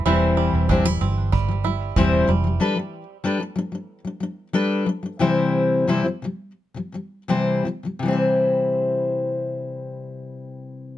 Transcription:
<<
  \new Staff \with { instrumentName = "Five-string banjo" } { \time 4/4 \key c \major \tempo 4 = 90 <e e'>8 g8 d'16 e'16 c'8 g8 e'8 c'8 g8 | r1 | r1 | r1 | }
  \new Staff \with { instrumentName = "Steel-string acoustic guitar" } { \clef bass \time 4/4 \key c \major <e g c' e' c''>4 <e g c' e' c''>16 <e g>16 <e g>8 r16 <e g>16 <e g>8 <e g c' e' c''>8 <e g>16 <e g>16 | <g d' a' b'>16 <g d'>8 r16 <g d' a' b'>16 g16 <g d'>16 <g d'>8 <g d'>16 <g d'>8 <g d' a' b'>8 <g d'>16 <g d'>16 | <c e g c' e' c''>4 <c e g c' e' c''>16 <c e g>16 <c e g>8 r16 <c e g>16 <c e g>8 <c e g c' e' c''>8 <c e g>16 <c e g>16 | <c e g c' e' c''>1 | }
  \new Staff \with { instrumentName = "Fingered electric bass" } { \clef bass \time 4/4 \key c \major e,,8. e,,8. g,,4. e,,8 f,,8 | r1 | r1 | r1 | }
  \new DrumStaff \with { instrumentName = "Drums" } \drummode { \time 4/4 r4 bd4 bd4 bd4 | r4 r4 r4 r4 | r4 r4 r4 r4 | r4 r4 r4 r4 | }
>>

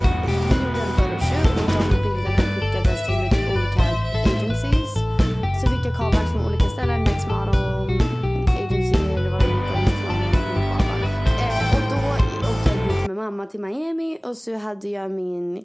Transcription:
<<
  \new Staff \with { instrumentName = "Violin" } { \time 4/4 \key g \major \tempo 4 = 128 r1 | b'8 d''4. e''4 d''4 | e''8 e''4 r2 r8 | r1 |
r1 | b'8 d''4. e''4 d''8 e''8~ | e''8 g''4 r2 r8 | }
  \new Staff \with { instrumentName = "Clean electric guitar" } { \time 4/4 \key g \major fis'8 g'8 b'8 b'8 fis'8 g'8 a'8 b'8 | b'8. g'16 b'8 a'8 b'8 g'8 g'8 b'8 | c''8. a'16 c''8 b'8 c''8 a'8 a'8 g'8 | b'8. g'16 b'8 a'8 b'8 g'8 g'8 a'8 |
b'8. fis'16 a'8 g'8 fis'8 fis'8 a'8 b'8 | b'8. g'16 b'8 a'8 b'8 g'8 g'8 b'8 | c''8. a'16 c''8 b'8 c''8 a'8 a'8 g'8 | }
  \new Staff \with { instrumentName = "Overdriven electric guitar" } { \time 4/4 \key g \major <e g b fis'>8 <e g b fis'>8. <g b fis'>8. <e g b fis'>8 <e g b fis'>4 <e g b fis'>8 | r1 | r1 | r1 |
r1 | <g, d g b d' g'>8. <g b d' g'>8. <g b d' g'>4. <g b d' g'>16 <g b d' g'>16 <g b d' g'>8 | <a, e g c' e' a'>8. <g c' e' a'>8. <g c' e' a'>4. <g c' e' a'>16 <g c' e' a'>16 <g c' e' a'>8 | }
  \new Staff \with { instrumentName = "Picked electric bass" } { \clef bass \time 4/4 \key g \major e,,8 e,,4.~ e,,16 r16 e,,4 fis,,8 | g,,8. g,,16 g,8 g,,8. r16 g,,8 a,,8 g,,8 | a,,8. a,,16 a,8 a,,8. r16 a,,8 b,,8 fis,,8 | e,,8. e,,16 e,8 e,,8. r16 e,,8 fis,,8 a,,8 |
b,,8. b,,16 b,8 b,,8. r16 b,,8 dis,8 fis,,8 | g,,8. g,,16 g,8 g,,8. r16 g,,8 a,,8 g,,8 | a,,8. a,,16 a,8 a,,8. r16 a,,8 b,,8 fis,,8 | }
  \new DrumStaff \with { instrumentName = "Drums" } \drummode { \time 4/4 <hh bd>8 hho8 <hh bd sn>8 hho8 <hh bd>8 hho8 <bd sn>16 sn16 sn16 sn16 | <hh bd>4 <hh bd sn>4 <hh bd>4 <hh bd sn>4 | <hh bd>4 <hh bd sn>4 <hh bd>4 <hh bd sn>4 | <hh bd>4 <hh bd sn>4 <hh bd>4 <hh bd sn>4 |
<hh bd>4 <hh bd sn>4 <hh bd>4 <hh bd sn>4 | <hh bd>4 <hh bd sn>4 <hh bd>4 <hh bd sn>4 | <hh bd>8 hho8 <bd sn>8 hho8 <hh bd>8 hho8 <hh bd sn>8 hho8 | }
>>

